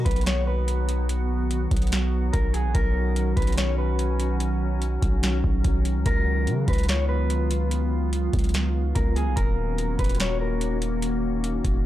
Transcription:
Already playing: D#3 F#3 B3 F#4
0.05 B1 B4, kick, closed hi-hat
0.11 closed hi-hat
0.16 closed hi-hat
0.21 closed hi-hat
0.26 C#5, snare, closed hi-hat
0.47 B4
0.68 closed hi-hat
0.89 closed hi-hat
1.09 closed hi-hat
1.51 closed hi-hat
1.71 B1, kick, closed hi-hat
1.77 closed hi-hat
1.82 closed hi-hat
1.87 closed hi-hat
1.92 snare, closed hi-hat
2.33 B1 A#4, kick, closed hi-hat
2.54 G#4, closed hi-hat
2.65 A#1
2.74 B1 C#4 A#4, kick, closed hi-hat
3.16 closed hi-hat
3.36 B1 B4, kick, closed hi-hat
3.42 closed hi-hat
3.47 closed hi-hat
3.52 closed hi-hat
3.57 C#5, snare, closed hi-hat
3.78 B4
3.99 closed hi-hat
4.20 closed hi-hat
4.40 closed hi-hat
4.82 closed hi-hat
5.02 B1, kick, closed hi-hat
5.23 snare, closed hi-hat
5.44 B1, kick
5.64 B1, kick, closed hi-hat
5.85 closed hi-hat
5.95 C#2
6.06 C#2 B3 F4 A#4, kick, closed hi-hat
6.47 C#3, closed hi-hat
6.68 C#2 B4, kick, closed hi-hat
6.73 closed hi-hat
6.78 closed hi-hat
6.83 closed hi-hat
6.89 C#5, snare, closed hi-hat
7.09 B4
7.30 closed hi-hat
7.51 closed hi-hat
7.71 closed hi-hat
8.13 closed hi-hat
8.33 C#2, kick, closed hi-hat
8.39 closed hi-hat
8.44 closed hi-hat
8.49 closed hi-hat
8.54 snare, closed hi-hat
8.95 C#2 A#4, kick, closed hi-hat
9.16 G#4, closed hi-hat
9.27 B1
9.36 D#1 D#3 A#3 C#4 F#4 A#4, kick, closed hi-hat
9.78 closed hi-hat
9.99 D#1 B4, kick, closed hi-hat
10.04 closed hi-hat
10.09 closed hi-hat
10.15 closed hi-hat
10.20 C#5, snare, closed hi-hat
10.41 A#4
10.61 closed hi-hat
10.82 closed hi-hat
11.02 closed hi-hat
11.44 closed hi-hat
11.65 D#1, kick, closed hi-hat

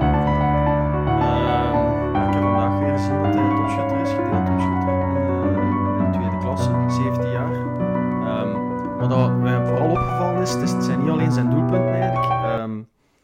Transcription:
0.01 D2 F#5
0.13 D4 A5
0.27 B5
0.41 F#5
0.53 D5
0.66 D4 A5
0.81 D5
0.93 F#4
1.07 A2 F#5
1.21 D4 A5
1.34 B5
1.47 F#5
1.60 D5
1.74 D4 A5
1.88 D5
2.01 F#4
2.15 G2 G5
2.28 D4 B5
2.42 C#6
2.55 G5
2.69 D5
2.83 D4 B5
2.96 D5
3.10 G4
3.24 G#2 F5
3.38 C#4 B5
3.51 C#6
3.64 F5
3.78 C#5
3.91 C#4 B5
4.05 C#5
4.18 F4
4.32 F#2 F#5
4.46 C#4 A#5
4.60 B5
4.74 F#5
4.87 C#5
5.01 C#4 A#5
5.15 C#5
5.29 F#4
5.42 G2 D5
5.57 B3 B5
5.72 C#6
5.86 D5
6.00 F#2 E5
6.14 C#4 A#5
6.28 B5
6.44 E5
6.59 B2 D5
6.74 B3 B5
6.89 C#6
7.04 D5
7.19 B4
7.35 B3 B5
7.49 B4
7.65 D4
7.80 F#3 D5
7.95 B3 B5
8.11 C#6
8.25 D5
8.40 B4
8.55 B3 B5
8.70 B4
8.85 D4
9.00 B2
9.14 F#3
9.28 B3
9.41 F#4
9.56 D5
9.69 B4
9.82 F#5
9.95 D6
10.09 F#5
10.21 D5
10.35 F#4
10.49 B3
10.63 F#3
10.77 B3
10.90 F#3
11.05 B3
11.19 B2
11.32 B3
11.46 E4
11.60 G4
11.73 C#5
11.87 E5
12.02 G5
12.16 C#6
12.31 G5
12.44 C#5

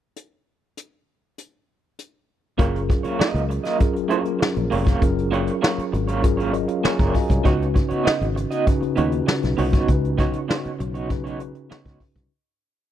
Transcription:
0.16 closed hi-hat
0.77 closed hi-hat
1.38 closed hi-hat
1.99 closed hi-hat
2.58 F#1 F#3 A#3 C#4 F4 G#4 A#4 C#5, kick, closed hi-hat
2.76 closed hi-hat
2.89 muted clean electric guitar stroke, kick, closed hi-hat
3.03 A#3 F4 A#4 C#5, muted fingered electric bass stroke, closed hi-hat
3.19 A#3 F4 A#4 D#5, muted fingered electric bass stroke, snare
3.34 C#2, closed hi-hat
3.49 muted clean electric guitar stroke, closed hi-hat
3.64 A#3 F4 A#4 D#5, snare, closed hi-hat
3.78 F#3 C#4 F4 G#4 A#4, muted clean electric guitar stroke, kick, closed hi-hat
3.94 muted clean electric guitar stroke, closed hi-hat
4.08 F#3 A#3 C#4 F4 G#4 A#4 C#5, closed hi-hat
4.24 muted clean electric guitar stroke, closed hi-hat
4.39 muted clean electric guitar stroke, snare
4.54 A#1, muted clean electric guitar stroke, closed hi-hat
4.70 F1 A#3 F4 A#4 C#5, open hi-hat
4.85 A#3 F4 A#4 C#5, kick, closed hi-hat
5.00 F#1 F#3 C#4 F4 G#4 A#4, kick, closed hi-hat
5.18 closed hi-hat
5.31 A#3 F4 A#4 C#5, closed hi-hat
5.47 closed hi-hat
5.61 A#3 F4 A#4 C#5, snare
5.78 muted fingered electric bass stroke, closed hi-hat
5.92 G#1, muted clean electric guitar stroke, closed hi-hat
6.08 A#3 F4 A#4 C#5, closed hi-hat
6.21 F#3 C#4 F4 G#4 A#4, muted clean electric guitar stroke, kick, closed hi-hat
6.37 A#3 F4 A#4 C#5, closed hi-hat
6.52 D#5, muted clean electric guitar stroke, closed hi-hat
6.68 F4 C#5 F5, muted clean electric guitar stroke, closed hi-hat
6.84 A#3 F4 G#4 A#4 C#5 F5 G#5, muted fingered electric bass stroke, snare
6.99 F#1 A#5, kick, closed hi-hat
7.14 F#4 D#5 G#5, muted clean electric guitar stroke, kick, open hi-hat
7.29 C2 F4 C#5, muted clean electric guitar stroke, kick, closed hi-hat
7.44 C#2 C#3 B3 C#4 D#4 F#4 B4 C#5, kick, closed hi-hat
7.62 closed hi-hat
7.74 muted clean electric guitar stroke, kick, closed hi-hat
7.89 B3 D#4 F#4 C#5, muted fingered electric bass stroke, closed hi-hat
8.04 B3 D#4 F#4 D#5, muted fingered electric bass stroke, snare
8.21 G#1, closed hi-hat
8.35 muted clean electric guitar stroke, closed hi-hat
8.51 B3 D#4 F#4 D#5, closed hi-hat
8.66 C#3 C#4 D#4 F#4 B4, muted clean electric guitar stroke, kick, closed hi-hat
8.81 muted clean electric guitar stroke, muted fingered electric bass stroke, closed hi-hat
8.96 D#2 C#3 B3 C#4 D#4 F#4 C#5, closed hi-hat
9.00 F4 B4
9.06 F#4
9.12 muted clean electric guitar stroke, closed hi-hat
9.27 muted clean electric guitar stroke, snare
9.42 B1, muted clean electric guitar stroke, snare, closed hi-hat
9.57 C2 B3 D#4 F#4 C#5, open hi-hat
9.73 B3 D#4 F#4 C#5, kick, closed hi-hat
9.87 C#2 C#3 C#4 D#4 F#4 B4, kick, closed hi-hat
10.05 closed hi-hat
10.18 B3 D#4 F#4 C#5, kick, closed hi-hat
10.33 closed hi-hat
10.48 B3 D#4 F#4 C#5, snare
10.65 muted fingered electric bass stroke, closed hi-hat
10.79 B1, muted clean electric guitar stroke, closed hi-hat
10.94 B3 D#4 F#4 C#5, closed hi-hat
11.08 C#3 C#4 D#4 F#4 B4, muted clean electric guitar stroke, kick, closed hi-hat
11.24 B3 D#4 F#4 C#5, closed hi-hat
11.38 C#3 C#4 D#4 F#4 B4, muted clean electric guitar stroke, closed hi-hat
11.55 muted clean electric guitar stroke, closed hi-hat
11.70 B3 D#4 F#4 C#5, muted fingered electric bass stroke, snare
11.85 C#2, kick, snare, closed hi-hat
12.00 muted clean electric guitar stroke, kick, open hi-hat
12.16 C2, muted clean electric guitar stroke, kick, closed hi-hat

